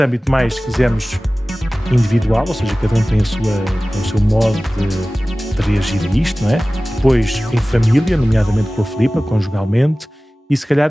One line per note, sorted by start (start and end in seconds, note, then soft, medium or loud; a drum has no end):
0.27 0.34 F#2 loud
0.27 8.03 A3 medium
0.27 8.06 C#4 medium
0.27 8.03 E4 medium
0.27 8.03 F#4 medium
0.27 8.03 C#5 medium
0.27 kick loud
0.27 closed hi-hat medium
0.39 0.46 F#3 loud
0.39 closed hi-hat soft
0.51 0.59 A4 medium
0.51 open hi-hat loud
0.63 0.71 A4 medium
0.63 closed hi-hat soft
0.75 0.86 F#3 medium
0.75 kick loud
0.75 clap loud
0.75 closed hi-hat medium
0.88 0.95 F#3 medium
0.88 8.07 F#4 medium
0.88 closed hi-hat soft
1.00 open hi-hat medium
1.12 1.16 F#2 medium
1.12 closed hi-hat soft
1.18 4.46 E5 medium
1.24 kick loud
1.24 closed hi-hat medium
1.37 closed hi-hat soft
1.49 1.56 F#3 medium
1.49 open hi-hat loud
1.61 1.68 E3 loud
1.61 kick medium
1.61 closed hi-hat soft
1.73 1.80 F#2 medium
1.73 kick loud
1.73 clap loud
1.73 closed hi-hat medium
1.83 1.92 F#3 loud
1.83 5.65 A5 medium
1.83 closed hi-hat soft
1.98 open hi-hat loud
2.10 closed hi-hat soft
2.22 2.32 F#3 medium
2.22 kick loud
2.22 closed hi-hat medium
2.34 2.41 F#3 medium
2.34 closed hi-hat soft
2.46 open hi-hat loud
2.59 2.63 F#2 medium
2.59 closed hi-hat soft
2.71 kick loud
2.71 clap loud
2.71 closed hi-hat medium
2.83 closed hi-hat soft
2.95 3.02 F#3 medium
2.95 open hi-hat loud
3.07 3.14 E3 loud
3.07 kick medium
3.07 closed hi-hat soft
3.20 3.26 F#2 loud
3.20 kick loud
3.20 closed hi-hat medium
3.32 3.39 F#3 loud
3.32 closed hi-hat soft
3.44 open hi-hat loud
3.56 closed hi-hat soft
3.68 3.79 F#3 medium
3.68 kick loud
3.68 clap loud
3.68 closed hi-hat medium
3.81 3.87 F#3 medium
3.81 closed hi-hat soft
3.93 open hi-hat loud
4.05 4.09 F#2 medium
4.05 closed hi-hat soft
4.17 kick loud
4.17 closed hi-hat medium
4.17 maracas soft
4.29 8.07 F#5 medium
4.29 closed hi-hat soft
4.29 maracas soft
4.41 4.48 F#3 medium
4.41 open hi-hat loud
4.41 maracas loud
4.54 4.61 E3 loud
4.54 closed hi-hat soft
4.54 maracas soft
4.66 4.73 F#2 loud
4.66 kick loud
4.66 clap loud
4.66 closed hi-hat medium
4.66 maracas soft
4.78 4.85 F#3 loud
4.78 closed hi-hat soft
4.90 open hi-hat loud
4.90 maracas loud
5.03 closed hi-hat soft
5.03 maracas soft
5.15 5.25 F#3 medium
5.15 kick loud
5.15 closed hi-hat medium
5.15 maracas medium
5.27 5.34 F#3 medium
5.27 closed hi-hat soft
5.27 maracas soft
5.39 open hi-hat loud
5.39 maracas loud
5.50 5.55 F#2 medium
5.50 8.07 G#5 medium
5.50 kick medium
5.50 closed hi-hat soft
5.50 maracas soft
5.63 kick loud
5.63 clap loud
5.63 closed hi-hat medium
5.63 maracas soft
5.75 closed hi-hat soft
5.75 maracas soft
5.88 5.95 F#3 medium
5.88 open hi-hat loud
5.88 maracas medium
6.00 6.07 E3 loud
6.00 closed hi-hat soft
6.00 maracas soft
6.12 6.19 F#2 loud
6.12 kick loud
6.12 closed hi-hat medium
6.12 maracas medium
6.24 6.31 F#3 loud
6.24 closed hi-hat soft
6.24 maracas soft
6.36 open hi-hat loud
6.36 maracas medium
6.49 closed hi-hat soft
6.49 maracas soft
6.61 6.71 F#3 medium
6.61 kick loud
6.61 clap loud
6.61 closed hi-hat medium
6.61 maracas medium
6.73 6.80 F#3 medium
6.73 closed hi-hat soft
6.73 maracas soft
6.85 open hi-hat loud
6.85 maracas loud
6.98 7.02 F#2 medium
6.98 kick medium
6.98 closed hi-hat soft
6.98 maracas soft
7.10 kick loud
7.10 closed hi-hat medium
7.10 maracas medium
7.22 closed hi-hat soft
7.22 maracas soft
7.34 7.48 A2 medium
7.34 open hi-hat loud
7.34 maracas loud
7.46 7.51 C#3 medium
7.46 closed hi-hat soft
7.46 maracas soft
7.58 7.63 F#2 medium
7.58 kick loud
7.58 clap loud
7.58 closed hi-hat medium
7.58 maracas medium
7.71 7.78 F#2 medium
7.71 closed hi-hat soft
7.71 maracas soft
7.83 7.93 A2 loud
7.83 open hi-hat loud
7.83 maracas loud
7.95 closed hi-hat soft
7.95 maracas soft
8.07 8.21 F#2 loud
8.07 9.99 C#4 medium
8.07 kick loud
8.07 snare medium
8.15 9.99 F#4 medium
8.22 9.99 E5 medium
8.29 8.55 F#2 medium
8.29 9.98 A5 medium
8.29 kick loud
8.29 crash medium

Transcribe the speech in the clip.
âmbito mais, se quisermos, individual, ou seja, cada um tem, a sua, tem o seu modo de, de reagir a isto, não é? Depois em família, nomeadamente com a Filipa, conjugalmente, e se calhar